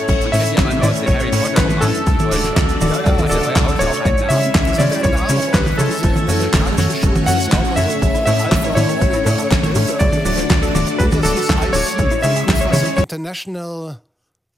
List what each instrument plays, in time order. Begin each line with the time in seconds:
Already playing: grand piano A2 A3 C#4 E4 E5, electric grand piano C#5
0.08 analog synth bass A1, string machine A3 C#4 E4 C#5, kick, closed hi-hat, crash, cabasa
0.21 closed hi-hat, cabasa
0.32 analog synth bass A2, grand piano A2 A3 C#4 E4 C#5, electric grand piano E5, open hi-hat, cabasa
0.45 closed hi-hat, cabasa
0.58 analog synth bass A1, kick, snare, clap, closed hi-hat, cabasa
0.70 closed hi-hat, cabasa
0.82 analog synth bass A2, grand piano A2 A3 C#4 E4 C#5, electric grand piano D5, open hi-hat, high tom, cabasa
0.95 closed hi-hat, cabasa
1.06 analog synth bass A1, electric grand piano C#5, kick, closed hi-hat, cabasa
1.20 closed hi-hat, cabasa
1.32 grand piano A2 A3 C#4 E4 C#5, analog synth bass A2, open hi-hat, cabasa
1.45 closed hi-hat, cabasa
1.56 analog synth bass A1, electric grand piano B4, kick, snare, clap, closed hi-hat, cabasa
1.69 closed hi-hat, high tom, cabasa
1.81 analog synth bass A2, grand piano D3 A3 C#4 E4 C#5, electric grand piano A4, open hi-hat, cabasa
1.94 closed hi-hat, cabasa
2.07 analog synth bass D2, string machine D4 F#4 D5, kick, closed hi-hat, cabasa
2.19 closed hi-hat, high tom, cabasa
2.31 analog synth bass D1, grand piano D3 A3 D4 F#4 D5, open hi-hat, cabasa
2.44 snare, closed hi-hat, cabasa
2.56 analog synth bass D2, kick, snare, clap, closed hi-hat, cabasa
2.69 closed hi-hat, cabasa
2.81 analog synth bass D1, grand piano D3 A3 D4 F#4 D5, open hi-hat, high tom, cabasa
2.94 closed hi-hat, cabasa
3.06 analog synth bass D2, kick, closed hi-hat, cabasa
3.18 closed hi-hat, high tom, cabasa
3.30 analog synth bass D1, grand piano D3 A3 D4 F#4 D5, electric grand piano A4, open hi-hat, cabasa
3.43 closed hi-hat, cabasa
3.56 analog synth bass D2, kick, snare, clap, closed hi-hat, cabasa
3.68 closed hi-hat, cabasa
3.79 analog synth bass D1, grand piano A3 D4 F#4 D5, electric grand piano C#5, open hi-hat, cabasa
3.93 closed hi-hat, cabasa
4.05 analog synth bass C#2, string machine G#3 C#4 E4 C#5, kick, closed hi-hat, cabasa
4.18 closed hi-hat, cabasa
4.29 grand piano C#3 G#3 C#4 E4 C#5, analog synth bass C#3, electric grand piano E5, open hi-hat, cabasa
4.43 closed hi-hat, cabasa
4.55 analog synth bass C#2, kick, snare, clap, closed hi-hat, cabasa
4.67 closed hi-hat, cabasa
4.78 grand piano C#3 G#3 C#4 E4 C#5, analog synth bass C#3, electric grand piano D5, open hi-hat, high tom, cabasa
4.92 closed hi-hat, cabasa
5.03 analog synth bass C#2, electric grand piano C#5, kick, closed hi-hat, cabasa
5.17 closed hi-hat, cabasa
5.29 grand piano C#3 G#3 C#4 E4 C#5, analog synth bass C#3, open hi-hat, cabasa
5.41 closed hi-hat, cabasa
5.53 analog synth bass C#2, electric grand piano B4, kick, snare, clap, closed hi-hat, cabasa
5.66 closed hi-hat, high tom, cabasa
5.78 analog synth bass C#3, grand piano G#3 C#4 E4 C#5, electric grand piano A4, open hi-hat, cabasa
5.91 closed hi-hat, cabasa
6.03 analog synth bass F#1, string machine A3 F#4, kick, closed hi-hat, cabasa
6.16 closed hi-hat, high tom, cabasa
6.29 analog synth bass F#2, grand piano A3 C#4 F#4 C#5, open hi-hat, cabasa
6.40 snare, closed hi-hat, cabasa
6.53 analog synth bass F#1, kick, snare, clap, closed hi-hat, cabasa
6.66 closed hi-hat, cabasa
6.78 analog synth bass F#2, grand piano A3 C#4 F#4 C#5, open hi-hat, high tom, cabasa
6.90 closed hi-hat, cabasa
7.02 analog synth bass F#1, kick, closed hi-hat, cabasa
7.15 closed hi-hat, high tom, cabasa
7.26 analog synth bass F#2, grand piano A3 C#4 F#4 C#5, electric grand piano F#5, open hi-hat, cabasa
7.40 closed hi-hat, cabasa
7.52 analog synth bass F#1, kick, snare, clap, closed hi-hat, cabasa
7.64 closed hi-hat, cabasa
7.76 analog synth bass F#2, grand piano A2 A3 C#4 F#4 C#5, electric grand piano E5, open hi-hat, cabasa
7.90 closed hi-hat, cabasa
8.02 analog synth bass A1, synth arpeggio sound A3, string machine A3 E4, kick, closed hi-hat, cabasa
8.15 synth arpeggio sound E4, closed hi-hat, cabasa
8.26 analog synth bass A2, grand piano A2 A3 C#4 E4 C#5, synth arpeggio sound A3, electric grand piano E5, open hi-hat, cabasa
8.39 synth arpeggio sound A4, closed hi-hat, cabasa
8.52 analog synth bass A1, synth arpeggio sound A3, kick, snare, clap, closed hi-hat, cabasa
8.63 synth arpeggio sound C#5, closed hi-hat, cabasa
8.75 grand piano A2 A3 C#4 E4 C#5, analog synth bass A2, synth arpeggio sound A3, electric grand piano C#5, open hi-hat, high tom, cabasa
8.89 synth arpeggio sound E5, closed hi-hat, cabasa
9.01 analog synth bass A1, synth arpeggio sound A3, kick, closed hi-hat, cabasa
9.13 synth arpeggio sound E4, closed hi-hat, cabasa
9.26 analog synth bass A2, grand piano A2 A3 C#4 E4 C#5, synth arpeggio sound A3, open hi-hat, cabasa
9.38 synth arpeggio sound A4, closed hi-hat, cabasa
9.51 analog synth bass A1, synth arpeggio sound A3, kick, snare, clap, closed hi-hat, cabasa
9.63 synth arpeggio sound C#5, closed hi-hat, high tom, cabasa
9.75 analog synth bass A2, grand piano D3 A3 C#4 E4 C#5, synth arpeggio sound A3, open hi-hat, cabasa
9.88 synth arpeggio sound E5, closed hi-hat, cabasa
9.99 analog synth bass D2, synth arpeggio sound F#3, string machine D4 F#4 D5, electric grand piano D5, kick, closed hi-hat, cabasa
10.12 synth arpeggio sound D4, closed hi-hat, high tom, cabasa
10.25 analog synth bass D1, grand piano D3 A3 D4 F#4 D5, synth arpeggio sound F#3, open hi-hat, cabasa
10.37 synth arpeggio sound F#4, snare, closed hi-hat, cabasa
10.50 analog synth bass D2, synth arpeggio sound F#3, kick, snare, clap, closed hi-hat, cabasa
10.62 synth arpeggio sound A4, closed hi-hat, cabasa
10.75 analog synth bass D1, grand piano D3 A3 D4 F#4 D5, synth arpeggio sound F#3, open hi-hat, high tom, cabasa
10.87 synth arpeggio sound D5, closed hi-hat, cabasa
10.98 analog synth bass D2, synth arpeggio sound F#3, electric grand piano B4, kick, closed hi-hat, cabasa
11.12 synth arpeggio sound D4, closed hi-hat, high tom, cabasa
11.23 analog synth bass D1, grand piano D3 A3 D4 F#4 D5, synth arpeggio sound F#3, electric grand piano A4, open hi-hat, cabasa
11.36 synth arpeggio sound F#4, closed hi-hat, cabasa
11.49 analog synth bass D2, synth arpeggio sound F#3, kick, snare, clap, closed hi-hat, cabasa
11.62 synth arpeggio sound A4, closed hi-hat, cabasa
11.73 analog synth bass D1, synth arpeggio sound F#3, grand piano A3 D4 F#4 D5, electric grand piano C#5, open hi-hat, cabasa
11.86 synth arpeggio sound D5, closed hi-hat, cabasa
11.98 analog synth bass C#2, string machine G#3 C#4 E4 C#5, synth arpeggio sound G#3, kick, closed hi-hat, cabasa
12.10 synth arpeggio sound E4, closed hi-hat, cabasa
12.22 analog synth bass C#3, grand piano C#3 G#3 C#4 E4 C#5, synth arpeggio sound G#3, electric grand piano E5, open hi-hat, cabasa
12.36 synth arpeggio sound G#4, closed hi-hat, cabasa
12.48 analog synth bass C#2, synth arpeggio sound G#3, kick, snare, clap, closed hi-hat, cabasa
12.61 synth arpeggio sound C#5, closed hi-hat, cabasa
12.72 grand piano C#3 G#3 C#4 E4 C#5, analog synth bass C#3, synth arpeggio sound G#3, electric grand piano C#5, open hi-hat, high tom, cabasa
12.85 synth arpeggio sound E5, closed hi-hat, cabasa
12.97 analog synth bass C#2, synth arpeggio sound G#3, electric grand piano C#5, kick, closed hi-hat, cabasa